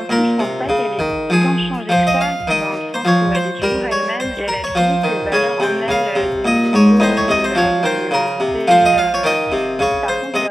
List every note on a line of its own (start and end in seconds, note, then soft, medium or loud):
0.09 0.38 A#2 medium
0.09 1.31 A#4 medium
0.39 0.68 C3 medium
0.69 0.97 C#3 medium
0.99 1.28 D#3 medium
1.30 1.73 F3 medium
1.30 1.91 G#4 medium
1.89 2.31 F3 medium
1.89 2.05 C5 medium
2.07 2.20 D#5 medium
2.21 2.49 F5 medium
2.47 2.89 D#3 medium
2.47 2.92 D#5 medium
2.94 3.07 C5 medium
3.05 3.46 F3 medium
3.05 3.35 C#5 medium
3.35 3.58 C5 medium
3.62 4.43 G3 medium
3.62 3.87 A#4 medium
3.91 4.15 C#5 medium
4.20 4.47 C5 medium
4.48 4.61 A#4 medium
4.64 4.76 C#5 medium
4.75 5.02 F3 medium
4.75 5.32 C5 medium
5.04 5.30 D#3 medium
5.32 5.58 C#3 medium
5.32 6.97 C#4 soft
5.32 5.57 C#5 medium
5.60 5.87 C3 medium
5.60 5.85 G5 medium
5.88 6.15 C#3 medium
5.88 6.46 F5 medium
6.15 6.42 C3 medium
6.45 6.71 A#2 medium
6.45 6.74 D#5 medium
6.73 7.00 G#2 medium
6.73 6.98 C#5 medium
7.00 7.27 A2 medium
7.00 8.08 D#4 soft
7.00 7.16 C5 medium
7.17 7.30 C#5 medium
7.28 7.55 C3 medium
7.28 7.44 D#5 medium
7.44 7.58 C5 medium
7.55 7.82 F3 medium
7.55 7.85 C#5 medium
7.83 8.10 D#3 medium
7.83 8.09 C5 medium
8.11 8.38 C#3 medium
8.11 8.41 A#4 medium
8.40 8.66 C3 medium
8.68 9.08 F3 medium
8.68 9.75 F4 soft
8.68 8.83 C5 medium
8.86 8.98 D#5 medium
8.98 9.11 F5 medium
9.14 9.26 C#5 medium
9.23 9.50 D#3 medium
9.23 9.72 D#5 medium
9.52 9.78 C3 medium
9.79 10.19 C#3 medium
9.79 10.04 C#5 medium
10.08 10.31 C5 medium
10.34 10.49 C3 medium
10.34 10.49 D#5 medium